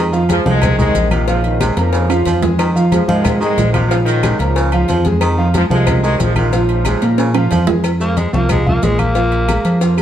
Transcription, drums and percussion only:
0.13 high conga soft
0.13 maracas medium
0.29 cowbell medium
0.29 high conga loud
0.29 low agogo loud
0.29 maracas medium
0.46 high conga loud
0.46 maracas soft
0.62 cowbell loud
0.62 high conga soft
0.62 low conga medium
0.62 low agogo loud
0.62 claves medium
0.62 maracas medium
0.79 high conga soft
0.79 low conga medium
0.79 maracas medium
0.95 cowbell medium
0.95 high conga medium
0.95 low agogo medium
0.95 maracas medium
1.11 high conga medium
1.11 low agogo loud
1.11 claves medium
1.11 maracas soft
1.28 cowbell loud
1.28 high conga soft
1.28 maracas medium
1.44 high conga soft
1.44 low agogo medium
1.61 cowbell medium
1.61 high conga loud
1.61 low agogo loud
1.61 claves medium
1.61 maracas medium
1.77 cowbell medium
1.77 high conga soft
1.77 low agogo medium
1.77 maracas soft
1.93 cowbell loud
1.93 high conga soft
1.93 maracas medium
2.10 high conga soft
2.10 high timbale medium
2.10 low agogo loud
2.10 claves medium
2.10 maracas medium
2.25 cowbell medium
2.25 high conga medium
2.25 low agogo medium
2.25 maracas medium
2.43 cowbell medium
2.43 high conga medium
2.43 low timbale medium
2.43 maracas soft
2.59 cowbell loud
2.59 high conga soft
2.59 low agogo loud
2.59 claves medium
2.59 maracas medium
2.77 high conga soft
2.77 maracas medium
2.92 cowbell medium
2.92 high conga loud
2.92 low agogo loud
2.92 maracas medium
3.09 high conga loud
3.09 maracas soft
3.25 cowbell loud
3.25 high conga soft
3.25 low conga medium
3.25 low agogo loud
3.25 claves medium
3.25 maracas medium
3.42 high conga soft
3.42 maracas medium
3.58 cowbell medium
3.58 high conga medium
3.58 low timbale medium
3.58 low agogo medium
3.58 maracas medium
3.74 high conga medium
3.74 low agogo loud
3.74 claves medium
3.74 maracas soft
3.91 cowbell loud
3.91 high conga soft
3.91 maracas medium
4.06 high conga soft
4.06 low agogo medium
4.06 maracas medium
4.23 cowbell medium
4.23 high conga loud
4.23 low agogo loud
4.23 claves medium
4.23 maracas medium
4.39 cowbell medium
4.39 high conga soft
4.39 low agogo medium
4.39 maracas soft
4.56 cowbell loud
4.56 high conga soft
4.56 maracas medium
4.72 high conga soft
4.72 low agogo loud
4.72 claves medium
4.88 cowbell medium
4.88 high conga medium
4.88 low agogo medium
4.88 maracas medium
5.05 cowbell medium
5.05 high conga medium
5.05 maracas soft
5.21 cowbell loud
5.21 high conga soft
5.21 low agogo loud
5.21 claves medium
5.21 maracas medium
5.39 high conga soft
5.54 cowbell medium
5.54 high conga loud
5.54 low agogo medium
5.54 maracas medium
5.71 high conga loud
5.71 maracas soft
5.87 cowbell loud
5.87 high conga soft
5.87 low conga medium
5.87 low agogo loud
5.87 claves medium
5.87 maracas medium
6.04 maracas medium
6.20 cowbell medium
6.20 high conga medium
6.20 low agogo medium
6.20 maracas medium
6.36 high conga medium
6.36 low agogo loud
6.36 claves medium
6.36 maracas soft
6.53 cowbell loud
6.53 maracas medium
6.69 high conga soft
6.69 low agogo medium
6.85 cowbell medium
6.85 high conga loud
6.85 low agogo loud
6.85 claves medium
6.85 maracas medium
7.02 cowbell medium
7.02 high conga soft
7.02 low agogo medium
7.02 maracas soft
7.18 cowbell loud
7.18 high conga soft
7.18 high timbale medium
7.18 maracas medium
7.35 high conga soft
7.35 high timbale medium
7.35 low agogo loud
7.35 claves medium
7.51 cowbell medium
7.51 high conga medium
7.51 low timbale medium
7.51 low agogo medium
7.51 maracas medium
7.67 cowbell medium
7.67 high conga medium
7.67 low timbale loud
7.67 maracas soft
7.84 cowbell loud
7.84 low agogo loud
7.84 claves medium
7.84 maracas medium
8.01 high conga soft
8.01 maracas medium
8.17 cowbell medium
8.17 high conga loud
8.17 low agogo medium
8.17 maracas medium
8.33 high conga medium
8.33 maracas soft
8.49 cowbell loud
8.49 high conga soft
8.49 low conga medium
8.49 low agogo loud
8.49 claves medium
8.49 maracas medium
8.67 high conga soft
8.67 low conga medium
8.82 cowbell medium
8.82 high conga medium
8.82 low timbale medium
8.82 low agogo medium
8.82 maracas medium
8.99 high conga medium
8.99 low agogo loud
8.99 claves medium
8.99 maracas soft
9.15 cowbell loud
9.15 maracas medium
9.32 high conga soft
9.32 low agogo medium
9.49 cowbell medium
9.49 high conga medium
9.49 low agogo loud
9.49 claves medium
9.49 maracas medium
9.65 cowbell medium
9.65 high conga soft
9.65 low agogo medium
9.65 maracas soft
9.81 cowbell loud
9.81 high conga soft
9.81 maracas medium
9.98 high conga soft
9.98 claves medium
9.98 maracas medium

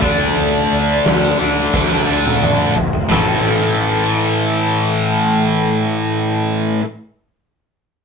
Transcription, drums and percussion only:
0.02 kick medium
0.02 closed hi-hat medium
0.36 closed hi-hat medium
0.71 closed hi-hat medium
1.05 snare loud
1.05 closed hi-hat medium
1.39 closed hi-hat soft
1.74 kick loud
1.74 snare medium
1.92 snare soft
2.26 high tom medium
2.42 mid tom medium
2.76 floor tom medium
2.93 floor tom medium
3.11 snare medium
3.11 floor tom medium
3.11 open hi-hat medium

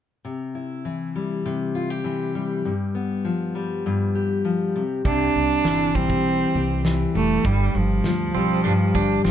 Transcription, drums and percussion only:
5.05 kick loud
5.05 shaker medium
5.35 shaker soft
5.65 snare loud
5.65 shaker medium
5.95 kick medium
5.95 shaker medium
6.10 kick medium
6.25 shaker medium
6.55 shaker medium
6.84 snare loud
6.84 shaker medium
7.14 shaker soft
7.30 shaker medium
7.45 kick loud
7.45 shaker medium
7.74 shaker soft
7.90 shaker soft
8.04 snare loud
8.04 shaker medium
8.35 shaker medium
8.65 shaker medium
8.95 kick medium
8.95 shaker medium
9.24 snare loud
9.24 shaker medium

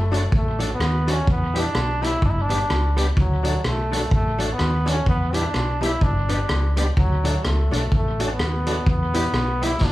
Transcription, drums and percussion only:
0.14 closed hi-hat medium
0.32 kick loud
0.60 closed hi-hat medium
0.80 cross-stick loud
1.08 closed hi-hat medium
1.27 kick loud
1.56 closed hi-hat medium
1.75 cross-stick loud
2.04 closed hi-hat medium
2.22 kick loud
2.50 closed hi-hat medium
2.70 cross-stick loud
2.97 closed hi-hat medium
3.17 kick loud
3.45 closed hi-hat medium
3.65 cross-stick loud
3.93 closed hi-hat medium
4.11 kick loud
4.40 closed hi-hat medium
4.59 cross-stick loud
4.87 closed hi-hat medium
5.06 kick loud
5.34 closed hi-hat medium
5.54 cross-stick loud
5.83 closed hi-hat medium
6.01 kick loud
6.29 closed hi-hat medium
6.49 cross-stick loud
6.77 closed hi-hat medium
6.97 kick loud
7.25 closed hi-hat medium
7.45 cross-stick loud
7.73 closed hi-hat medium
7.92 kick loud
8.20 closed hi-hat medium
8.39 cross-stick loud
8.66 closed hi-hat medium
8.86 kick loud
9.14 closed hi-hat medium
9.34 cross-stick loud
9.62 closed hi-hat medium
9.81 kick loud
9.81 snare medium

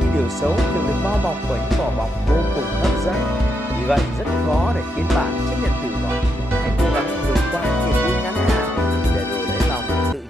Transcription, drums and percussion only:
0.01 kick medium
0.01 closed hi-hat medium
0.30 open hi-hat medium
0.58 kick loud
0.58 snare loud
0.58 clap medium
0.58 closed hi-hat medium
0.86 open hi-hat medium
1.13 kick loud
1.13 closed hi-hat medium
1.42 open hi-hat medium
1.71 kick loud
1.71 snare loud
1.71 clap medium
1.71 closed hi-hat medium
2.00 open hi-hat medium
2.27 kick loud
2.27 closed hi-hat medium
2.56 open hi-hat medium
2.84 kick loud
2.84 snare loud
2.84 clap medium
2.84 closed hi-hat medium
3.13 open hi-hat medium
3.40 kick loud
3.40 closed hi-hat medium
3.69 open hi-hat soft
3.97 kick loud
3.97 snare loud
3.97 clap loud
3.97 closed hi-hat medium
4.26 open hi-hat medium
4.53 kick loud
4.53 closed hi-hat medium
4.83 open hi-hat medium
5.10 kick loud
5.10 snare loud
5.10 clap loud
5.10 closed hi-hat medium
5.38 open hi-hat medium
5.65 kick loud
5.65 closed hi-hat medium
5.94 open hi-hat medium
6.23 kick loud
6.23 snare medium
6.51 mid tom medium
6.66 floor tom medium
6.79 kick loud
6.79 crash loud
6.79 shaker medium
6.94 shaker medium
7.08 open hi-hat medium
7.08 shaker medium
7.23 shaker medium
7.35 kick loud
7.35 snare loud
7.35 clap loud
7.35 closed hi-hat medium
7.35 shaker loud
7.52 shaker medium
7.64 open hi-hat medium
7.64 shaker soft
7.80 shaker medium
7.91 kick loud
7.91 closed hi-hat medium
7.91 shaker medium
8.08 shaker medium
8.19 open hi-hat medium
8.35 shaker medium
8.48 kick loud
8.48 snare loud
8.48 clap loud
8.48 closed hi-hat medium
8.48 shaker medium
8.63 shaker medium
8.77 open hi-hat medium
8.91 shaker medium
9.04 kick loud
9.04 closed hi-hat medium
9.04 shaker medium
9.19 shaker medium
9.32 open hi-hat medium
9.32 shaker medium
9.48 shaker medium
9.60 kick loud
9.60 snare loud
9.60 clap loud
9.60 closed hi-hat medium
9.60 shaker medium
9.76 shaker medium
9.88 open hi-hat medium
9.88 shaker soft
10.04 shaker medium

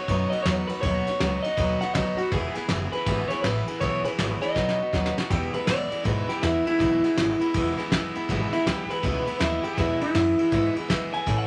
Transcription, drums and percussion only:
0.08 kick loud
0.08 ride medium
0.32 ride medium
0.45 snare loud
0.45 ride medium
0.69 ride medium
0.83 kick loud
0.83 ride medium
1.07 snare soft
1.07 ride medium
1.20 snare loud
1.20 ride medium
1.44 ride medium
1.57 kick loud
1.57 snare soft
1.57 ride medium
1.81 snare soft
1.81 ride medium
1.95 kick medium
1.95 snare loud
1.95 ride medium
2.18 ride medium
2.31 kick loud
2.31 snare soft
2.31 ride medium
2.55 snare soft
2.55 ride medium
2.69 snare loud
2.69 ride medium
2.93 ride medium
3.06 kick loud
3.06 snare soft
3.06 ride medium
3.30 snare soft
3.30 ride medium
3.44 snare loud
3.44 ride medium
3.68 ride medium
3.81 kick loud
3.81 snare soft
3.81 ride medium
4.05 ride medium
4.19 snare loud
4.19 ride medium
4.42 ride medium
4.56 kick loud
4.56 snare medium
4.69 snare medium
4.93 kick medium
4.93 snare medium
5.06 snare loud
5.18 snare medium
5.30 kick loud
5.30 snare soft
5.30 ride medium
5.54 ride medium
5.67 snare loud
5.67 ride medium
5.91 ride medium
6.05 kick loud
6.05 ride medium
6.29 snare soft
6.29 ride medium
6.43 snare loud
6.43 ride medium
6.67 ride medium
6.80 kick loud
6.80 snare soft
6.80 ride medium
7.04 snare soft
7.04 ride medium
7.17 snare loud
7.17 ride medium
7.41 ride medium
7.54 kick loud
7.54 ride medium
7.78 snare soft
7.78 ride medium
7.92 kick medium
7.92 snare loud
7.92 ride medium
8.15 ride medium
8.29 kick loud
8.29 snare soft
8.29 ride medium
8.53 snare soft
8.53 ride medium
8.67 snare loud
8.67 ride medium
8.90 ride medium
9.03 kick loud
9.03 snare soft
9.03 ride medium
9.27 ride medium
9.40 snare loud
9.40 ride medium
9.64 ride medium
9.78 kick loud
9.78 snare soft
9.78 ride medium
10.01 ride medium
10.15 snare loud
10.15 ride medium
10.39 ride medium
10.52 kick loud
10.52 snare soft
10.52 ride medium
10.76 ride medium
10.90 kick medium
10.90 snare loud
10.90 ride medium
11.14 ride medium
11.27 kick loud
11.27 snare soft
11.27 ride medium

